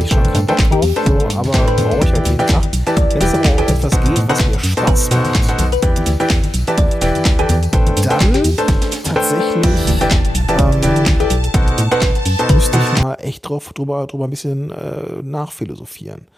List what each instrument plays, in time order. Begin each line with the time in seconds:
0.01 closed hi-hat, tambourine
0.11 fm bass A1, grand piano A3 D4 A4 B4 C5 G5, kick, closed hi-hat
0.25 closed hi-hat, high conga
0.35 fm bass G2, closed hi-hat, open hi-hat, tambourine
0.48 grand piano A3 D4 A4 B4 C5 G5, closed hi-hat, tambourine
0.58 fm bass A1, kick, snare, clap, closed hi-hat
0.72 synth pluck G4, closed hi-hat, high conga
0.82 fm bass E2, open hi-hat, tambourine
0.96 grand piano A3 D4 A4 B4 C5 A5, closed hi-hat, tambourine
1.06 fm bass G1, kick, closed hi-hat, tambourine, high conga
1.20 closed hi-hat
1.30 closed hi-hat, open hi-hat, tambourine
1.44 snare, closed hi-hat, tambourine, high conga
1.53 fm bass A2, grand piano A3 D4 A4 B4 C5 G5, kick, snare, clap, closed hi-hat, tambourine
1.67 synth pluck B4, closed hi-hat
1.78 closed hi-hat, open hi-hat, tambourine, high conga
1.91 fm bass A1, closed hi-hat, tambourine
2.02 fm bass E2, grand piano E3 E4 G4 B4 D5 G5, kick, closed hi-hat, tambourine, shaker
2.15 closed hi-hat, high conga, shaker
2.25 fm bass D2, snare, closed hi-hat, open hi-hat, tambourine, shaker
2.39 grand piano E3 E4 G4 B4 D5 G5, tambourine, shaker
2.49 fm bass E2, kick, snare, clap, closed hi-hat, shaker
2.63 closed hi-hat, high conga, shaker
2.73 fm bass B1, closed hi-hat, open hi-hat, tambourine, shaker
2.87 grand piano E3 E4 G4 B4 D5 A5, closed hi-hat, tambourine, shaker
2.96 fm bass D2, synth pluck D5, kick, closed hi-hat, tambourine, high conga, shaker
3.10 closed hi-hat, shaker
3.20 fm bass E1, grand piano E3 E4 G4 B4 D5 G5, snare, closed hi-hat, open hi-hat, tambourine, shaker
3.34 closed hi-hat, tambourine, high conga, shaker
3.44 fm bass D2, kick, snare, clap, closed hi-hat, shaker
3.58 grand piano E4 G4 B4 D5 G5, synth pluck A4, closed hi-hat, shaker
3.68 fm bass B1, closed hi-hat, open hi-hat, tambourine, high conga, shaker
3.82 closed hi-hat, tambourine, shaker
3.92 fm bass B1, grand piano B2 D#4 A4 B4 C5 F#5, kick, closed hi-hat, tambourine, shaker
4.06 closed hi-hat, high conga, shaker
4.16 fm bass A2, closed hi-hat, open hi-hat, tambourine, shaker
4.29 grand piano B2 D#4 A4 B4 C5 F#5, synth pluck B4, closed hi-hat, tambourine, shaker
4.39 fm bass B1, kick, snare, clap, closed hi-hat, shaker
4.53 closed hi-hat, high conga, shaker
4.63 fm bass F#2, open hi-hat, tambourine, shaker
4.77 grand piano B2 D#4 A4 B4 C5 A5, closed hi-hat, tambourine, shaker
4.87 fm bass A1, synth pluck B4, kick, closed hi-hat, tambourine, high conga, shaker
5.01 closed hi-hat, shaker
5.11 grand piano B2 D#4 A4 B4 C5 F#5, fm bass B2, closed hi-hat, open hi-hat, tambourine, shaker
5.24 snare, closed hi-hat, tambourine, high conga, shaker
5.35 fm bass A2, kick, snare, clap, closed hi-hat, shaker
5.48 grand piano B2 D#4 A4 B4 C5 F#5, closed hi-hat, shaker
5.58 fm bass B1, closed hi-hat, open hi-hat, tambourine, high conga, shaker
5.72 synth pluck B4, closed hi-hat, tambourine, shaker
5.82 fm bass E2, grand piano E3 E4 G4 B4 D5 G5, synth pluck B4, kick, closed hi-hat, shaker
5.96 closed hi-hat, high conga, shaker
6.06 fm bass D2, snare, closed hi-hat, open hi-hat, tambourine, shaker
6.20 grand piano E3 E4 G4 B4 D5 G5, tambourine, shaker
6.30 fm bass E2, kick, snare, clap, closed hi-hat, shaker
6.43 closed hi-hat, high conga, shaker
6.54 fm bass B1, closed hi-hat, open hi-hat, tambourine, shaker
6.67 grand piano E3 E4 G4 B4 D5 A5, closed hi-hat, tambourine, shaker
6.78 fm bass D2, synth pluck D5, kick, closed hi-hat, tambourine, high conga, shaker
6.91 closed hi-hat, shaker
7.01 fm bass E1, grand piano E3 E4 G4 B4 D5 G5, snare, closed hi-hat, open hi-hat, tambourine, shaker
7.15 closed hi-hat, tambourine, high conga, shaker
7.25 fm bass D2, kick, snare, clap, closed hi-hat, shaker
7.39 grand piano E3 E4 G4 B4 D5 G5, synth pluck A4, closed hi-hat, shaker
7.49 fm bass E2, closed hi-hat, open hi-hat, tambourine, high conga, shaker
7.63 closed hi-hat, tambourine, shaker
7.73 fm bass A1, grand piano A3 D4 A4 B4 C5 G5, kick, closed hi-hat, shaker
7.87 closed hi-hat, high conga, shaker
7.97 fm bass G2, closed hi-hat, open hi-hat, tambourine, shaker
8.10 grand piano A3 D4 A4 B4 C5 G5, closed hi-hat, tambourine, shaker
8.20 fm bass A1, kick, snare, clap, closed hi-hat, shaker
8.34 synth pluck G4, clap, closed hi-hat, high conga, shaker
8.44 fm bass E2, open hi-hat, tambourine, shaker
8.58 grand piano A3 D4 A4 B4 C5 A5, closed hi-hat, tambourine, shaker
8.68 fm bass G1, kick, snare, closed hi-hat, tambourine, high conga, shaker
8.81 snare, closed hi-hat, shaker
8.91 snare, closed hi-hat, open hi-hat, tambourine, shaker
9.05 snare, closed hi-hat, tambourine, high conga, shaker
9.16 grand piano A3 D4 A4 B4 C5 G5
9.63 fm bass E2, grand piano E3 E4 G4 B4 D5 G5, string machine A5, kick, closed hi-hat, crash, impact, shaker
9.77 closed hi-hat, shaker
9.87 fm bass D2, snare, closed hi-hat, open hi-hat, shaker
10.01 grand piano E3 E4 G4 B4 D5 G5, closed hi-hat, shaker
10.10 fm bass E2, kick, snare, clap, closed hi-hat, shaker
10.25 closed hi-hat, shaker
10.35 fm bass B1, closed hi-hat, open hi-hat, shaker
10.49 grand piano E3 E4 G4 B4 D5 A5, closed hi-hat, shaker
10.59 fm bass D2, synth pluck D5, kick, closed hi-hat, shaker
10.72 closed hi-hat, shaker
10.83 fm bass E1, grand piano E3 E4 G4 B4 D5 G5, snare, closed hi-hat, open hi-hat, shaker
10.96 closed hi-hat, shaker
11.06 fm bass D2, kick, snare, clap, closed hi-hat, shaker
11.20 grand piano E4 G4 B4 D5 G5, synth pluck A4, closed hi-hat, shaker
11.30 fm bass B1, closed hi-hat, open hi-hat, shaker
11.44 closed hi-hat, shaker
11.54 fm bass B1, grand piano B2 D#4 A4 B4 C5 F#5, kick, closed hi-hat, shaker
11.68 closed hi-hat, shaker
11.78 fm bass A2, closed hi-hat, open hi-hat, shaker
11.91 grand piano B2 D#4 A4 B4 C5 F#5, synth pluck B4, closed hi-hat, shaker
12.01 fm bass B1, kick, snare, clap, closed hi-hat, shaker
12.15 closed hi-hat, shaker
12.25 fm bass F#2, open hi-hat, shaker
12.39 grand piano B2 D#4 A4 B4 C5 A5, closed hi-hat, shaker
12.49 fm bass A1, synth pluck B4, kick, closed hi-hat, shaker
12.63 closed hi-hat, shaker
12.73 fm bass B2, grand piano B2 D#4 A4 B4 C5 F#5, closed hi-hat, open hi-hat, shaker
12.87 snare, closed hi-hat, shaker
12.96 fm bass A2, kick, snare, clap, closed hi-hat, shaker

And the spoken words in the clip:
ich schon keinen Bock drauf. So, aber brauche ich halt jeden Tag. Wenn es aber um etwas geht, was mir Spaß macht, dann tatsächlich ähm, müsste ich mal echt drauf, drüber, drüber ein bisschen äh, nachphilosophieren.